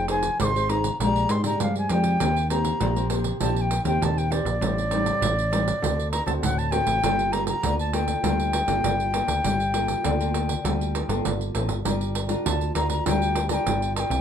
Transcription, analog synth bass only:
0.00 0.31 F1 loud
0.40 0.91 G#1 medium
1.00 1.26 A#1 medium
1.30 1.57 G#2 medium
1.61 1.88 G2 medium
1.90 2.17 F2 medium
2.20 2.72 D#2 medium
2.81 3.32 A#1 medium
3.41 3.80 A#1 medium
3.85 3.99 D#2 medium
4.02 4.40 D#2 medium
4.45 4.59 A#1 medium
4.61 5.13 A1 medium
5.21 5.73 A1 loud
5.83 6.21 D2 medium
6.27 6.40 D2 medium
6.43 6.81 D2 medium
6.87 7.00 A1 medium
7.03 7.54 G1 loud
7.63 8.15 D2 loud
8.24 8.62 D2 medium
8.68 8.81 G1 medium
8.84 9.23 G1 medium
9.28 9.41 D2 medium
9.44 9.96 G1 medium
10.05 10.56 D2 loud
10.65 11.03 D2 medium
11.09 11.22 G1 medium
11.26 11.51 G1 medium
11.55 11.69 A1 medium
11.69 11.83 G1 medium
11.85 12.37 G1 medium
12.46 12.72 D2 medium
12.75 13.01 D2 medium
13.06 13.58 D2 medium
13.66 14.05 G1 medium
14.10 14.21 C2 medium

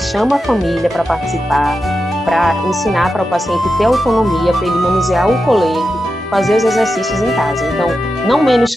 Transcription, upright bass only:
0.01 0.27 A1 medium
0.61 1.13 A1 medium
1.23 1.84 B1 medium
1.82 2.21 F#2 loud
2.26 2.39 F#2 medium
2.42 2.81 F#2 medium
2.86 3.00 B2 medium
3.02 3.28 F#2 medium
3.46 3.65 F#2 medium
3.63 4.23 F#1 medium
4.23 4.62 C2 medium
4.68 4.81 C2 medium
4.84 5.23 B1 loud
5.27 5.41 B2 loud
5.44 5.70 F#2 medium
5.88 6.05 D#2 medium
6.05 6.66 E2 medium
6.66 7.04 B1 medium
7.09 7.23 B1 medium
7.26 7.64 B1 medium
7.69 7.83 E3 medium
7.85 8.11 B1 medium
8.30 8.47 C2 medium
8.47 8.68 B1 medium

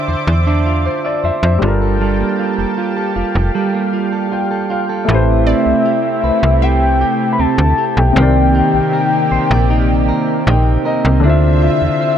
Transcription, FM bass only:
0.08 0.16 E2 soft
0.27 0.89 E2 medium
1.24 1.32 F2 soft
1.43 1.58 F2 medium
1.62 2.24 G1 loud
2.58 2.66 F1 medium
3.16 3.24 F1 soft
3.35 3.51 F1 medium
5.09 5.55 A1 loud
5.66 5.74 C2 soft
6.24 6.32 C2 soft
6.43 7.05 C2 medium
7.39 7.47 D2 soft
7.58 7.74 D2 medium
7.97 8.12 B1 medium
8.16 8.62 C2 loud
8.74 8.82 A#1 soft
9.32 9.39 A#1 soft
9.51 10.12 A#1 medium
10.47 10.78 A#1 loud
11.05 11.25 C2 loud
11.24 11.70 D2 loud
11.82 11.89 E2 soft

